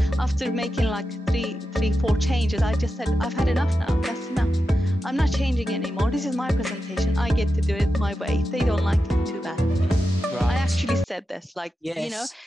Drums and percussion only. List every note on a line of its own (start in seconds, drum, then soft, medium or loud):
0.12 cross-stick medium
0.12 shaker medium
0.30 shaker medium
0.45 shaker medium
0.63 cross-stick medium
0.63 shaker medium
0.78 kick medium
0.78 shaker medium
0.96 shaker medium
1.11 shaker medium
1.28 kick medium
1.28 cross-stick loud
1.28 shaker medium
1.43 cross-stick medium
1.43 shaker medium
1.60 shaker medium
1.76 cross-stick loud
1.76 shaker medium
1.93 shaker medium
2.08 kick loud
2.08 shaker medium
2.26 shaker soft
2.41 closed hi-hat medium
2.41 shaker medium
2.58 kick medium
2.58 shaker medium
2.73 cross-stick medium
2.73 shaker medium
2.91 shaker medium
3.06 closed hi-hat medium
3.06 shaker medium
3.23 cross-stick medium
3.23 shaker medium
3.39 kick medium
3.39 shaker medium
3.56 cross-stick loud
3.56 shaker medium
3.72 closed hi-hat medium
3.72 shaker medium
3.88 kick medium
3.88 shaker medium
4.04 cross-stick medium
4.04 clap medium
4.04 shaker medium
4.21 shaker medium
4.37 kick medium
4.37 closed hi-hat medium
4.37 shaker medium
4.54 shaker medium
4.69 kick loud
4.69 shaker medium
4.87 shaker soft
5.02 closed hi-hat medium
5.02 shaker medium
5.19 kick medium
5.19 shaker medium
5.34 cross-stick medium
5.34 shaker medium
5.52 shaker medium
5.67 closed hi-hat medium
5.67 shaker medium
5.84 cross-stick medium
5.84 shaker medium
5.99 kick medium
5.99 shaker medium
6.17 shaker medium
6.32 closed hi-hat medium
6.32 shaker medium
6.49 kick medium
6.49 cross-stick loud
6.49 shaker medium
6.65 cross-stick medium
6.65 clap medium
6.65 shaker medium
6.82 shaker medium
6.97 cross-stick loud
6.97 closed hi-hat medium
6.97 shaker medium
7.15 shaker medium
7.30 kick loud
7.30 shaker medium
7.48 shaker soft
7.63 closed hi-hat medium
7.63 shaker medium
7.80 kick medium
7.80 shaker medium
7.95 cross-stick medium
7.95 shaker medium
8.12 shaker medium
8.28 closed hi-hat medium
8.28 shaker medium
8.45 shaker medium
8.60 kick medium
8.60 shaker medium
8.78 cross-stick loud
8.78 shaker medium
8.93 kick loud
8.93 closed hi-hat medium
8.93 shaker medium
9.10 kick medium
9.10 shaker medium
9.26 high tom medium
9.26 shaker medium
9.43 shaker medium
9.58 closed hi-hat medium
9.58 mid tom medium
9.58 shaker medium
9.75 floor tom medium
9.75 shaker medium
9.91 kick loud
9.91 crash loud
9.91 shaker medium
10.08 shaker soft
10.24 closed hi-hat medium
10.24 shaker medium
10.41 kick medium
10.41 shaker medium
10.56 cross-stick medium
10.56 shaker medium
10.74 shaker medium
10.89 closed hi-hat medium
10.89 shaker medium